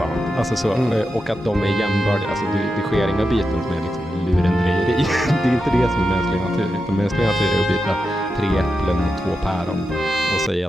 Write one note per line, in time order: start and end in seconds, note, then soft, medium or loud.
0.00 1.08 C4 medium
0.00 1.09 F4 medium
0.00 0.15 A#4 medium
0.00 0.15 E5 soft
0.00 0.14 C6 medium
0.14 0.30 F2 medium
0.14 0.32 F2 medium
0.14 0.30 C3 medium
0.14 0.30 D#3 medium
0.14 0.30 G#3 medium
0.14 0.30 C4 medium
0.14 0.30 F4 medium
0.14 1.54 G#4 medium
0.14 1.54 F5 medium
0.14 1.54 D#6 medium
0.61 0.77 D#3 medium
0.61 0.77 G#3 medium
0.61 0.77 C4 medium
0.61 0.77 F4 medium
0.86 0.99 D#3 medium
0.86 1.00 G#3 medium
0.86 1.00 C4 medium
0.86 1.00 F4 medium
1.07 1.23 D#3 medium
1.07 1.24 G#3 medium
1.07 1.24 C4 medium
1.07 1.24 F4 medium
1.33 1.46 D#3 medium
1.33 1.47 G#3 medium
1.33 1.47 C4 soft
1.33 1.47 F4 medium
1.53 2.15 G#2 loud
1.53 1.69 G#3 medium
1.53 1.70 C4 medium
1.53 1.70 D#4 medium
1.53 2.26 G#4 medium
1.53 1.70 A#4 medium
1.53 4.31 A#4 medium
1.53 2.27 C5 loud
1.53 2.93 G#5 medium
1.53 2.94 C6 medium
2.01 2.17 G#3 medium
2.01 2.17 C4 medium
2.01 2.17 D#4 medium
2.01 2.18 A#4 medium
2.24 2.40 G#3 medium
2.24 2.40 C4 medium
2.24 2.40 D#4 medium
2.24 2.45 G4 medium
2.24 2.44 A#4 medium
2.24 2.40 A#4 medium
2.44 2.63 G#3 medium
2.44 2.63 C4 medium
2.44 2.92 D#4 medium
2.44 2.63 D#4 medium
2.44 2.92 G#4 medium
2.49 2.64 A#4 medium
2.73 2.86 G#3 medium
2.73 2.86 C4 medium
2.73 2.86 D#4 medium
2.73 2.86 A#4 medium
2.90 3.54 C2 loud
2.90 3.09 C3 medium
2.90 3.09 E3 medium
2.90 3.37 E4 medium
2.90 3.39 G4 loud
2.94 3.10 A#3 medium
2.94 3.10 C4 medium
2.94 3.10 G4 medium
2.94 4.32 E5 medium
2.94 4.32 C6 medium
3.36 3.55 E3 medium
3.36 3.55 A#3 medium
3.36 4.10 C4 medium
3.36 4.11 E4 medium
3.40 3.56 C4 medium
3.40 3.56 G4 medium
3.64 3.77 E3 medium
3.64 3.78 A#3 medium
3.64 3.78 C4 medium
3.64 3.78 G4 medium
3.85 4.01 E3 medium
3.85 4.01 A#3 medium
3.85 4.01 C4 medium
3.85 4.02 G4 medium
4.10 4.24 E3 medium
4.10 4.24 A#3 medium
4.10 4.24 C4 medium
4.10 4.24 G4 medium
4.32 4.48 F2 medium
4.32 4.93 F2 loud
4.32 4.48 C3 medium
4.32 4.48 D#3 medium
4.32 4.48 A3 medium
4.32 4.48 C4 medium
4.32 4.48 F4 medium
4.32 5.06 F4 medium
4.32 5.70 A4 medium
4.32 5.07 A4 loud
4.32 7.09 F5 medium
4.32 5.71 D#6 medium
4.79 4.94 D#3 medium
4.79 4.94 A3 medium
4.79 4.94 C4 medium
4.79 4.95 F4 medium
5.03 5.16 D#3 medium
5.03 5.17 A3 medium
5.03 5.16 C4 medium
5.03 5.25 D#4 medium
5.03 5.17 F4 medium
5.03 5.26 G4 medium
5.24 5.40 D#3 medium
5.24 5.40 A3 medium
5.24 5.40 C4 medium
5.24 5.62 C4 medium
5.24 5.41 F4 medium
5.24 5.62 F4 loud
5.60 6.90 F4 medium
5.60 6.90 A#4 loud
5.71 6.32 A#1 loud
5.71 5.87 A#2 medium
5.71 5.87 F3 medium
5.71 5.88 A#3 medium
5.71 5.88 C#4 medium
5.71 5.88 F4 medium
5.71 7.11 A#4 medium
5.71 7.11 C#6 medium
6.19 6.34 F3 medium
6.19 6.34 A#3 medium
6.19 6.34 C#4 medium
6.19 6.34 F4 medium
6.43 6.56 F3 medium
6.43 6.57 A#3 soft
6.43 6.57 C#4 medium
6.43 6.57 F4 medium
6.65 6.81 F3 medium
6.65 6.81 A#3 medium
6.65 6.81 C#4 medium
6.65 6.81 F4 medium
6.91 7.03 F3 medium
6.91 7.04 A#3 soft
6.91 7.04 C#4 medium
6.91 7.04 F4 medium
7.10 7.72 G#1 medium
7.10 7.27 G#2 medium
7.10 7.27 D#3 medium
7.10 7.27 G#3 medium
7.10 7.27 C4 medium
7.10 7.27 D#4 medium
7.10 7.80 G#4 medium
7.10 7.27 G#4 medium
7.10 7.79 C5 loud
7.10 8.50 C5 medium
7.10 8.50 G#5 medium
7.10 10.46 D#6 medium
7.58 7.73 G#3 soft
7.58 7.74 C4 medium
7.58 7.74 D#4 medium
7.58 7.74 G#4 medium
7.83 7.96 G#3 medium
7.83 7.96 C4 medium
7.83 7.96 D#4 soft
7.83 8.05 G4 medium
7.83 7.97 G#4 soft
7.83 8.07 A#4 medium
8.04 8.20 G#3 medium
8.04 8.20 C4 medium
8.04 8.29 D#4 medium
8.04 8.20 D#4 medium
8.04 8.30 G#4 medium
8.04 8.21 G#4 medium
8.29 8.42 G#3 medium
8.29 8.43 C4 soft
8.29 8.43 D#4 medium
8.29 8.52 F4 medium
8.29 8.43 G#4 medium
8.29 8.54 G#4 medium
8.50 9.11 C#2 loud
8.50 8.66 C#3 medium
8.50 8.66 F3 medium
8.50 8.66 G#3 medium
8.50 8.66 D#4 medium
8.50 9.00 D#4 medium
8.50 8.66 F4 medium
8.50 9.01 G4 loud
8.50 9.89 C#5 medium
8.50 9.89 F5 medium
8.97 9.13 F3 medium
8.97 9.13 G#3 medium
8.97 9.70 C#4 medium
8.97 9.13 D#4 medium
8.97 9.13 F4 medium
8.97 9.70 F4 medium
9.43 9.59 F3 medium
9.43 9.59 G#3 medium
9.43 9.59 D#4 medium
9.43 9.59 F4 medium
9.67 9.81 F3 medium
9.67 9.81 G#3 medium
9.67 9.81 D#4 medium
9.67 9.82 F4 medium
9.89 10.46 D#2 loud
9.89 10.05 D#3 medium
9.89 10.05 A#3 medium
9.89 10.05 D#4 medium
9.89 10.06 G4 medium
9.89 10.46 A#4 medium
9.89 10.46 C5 loud
9.89 10.46 G5 medium
9.93 10.46 G4 medium
10.35 10.46 D#3 medium
10.35 10.46 A#3 medium
10.35 10.46 D#4 medium
10.35 10.46 G4 medium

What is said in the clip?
annat. Alltså så, Mm. eh, Och att de är jämbördiga. Alltså det, det sker inga byten som är liksom lurendrejeri. det är inte det som är mänsklig natur. Utan mänsklig natur är att byta tre äpplen mot två päron och säga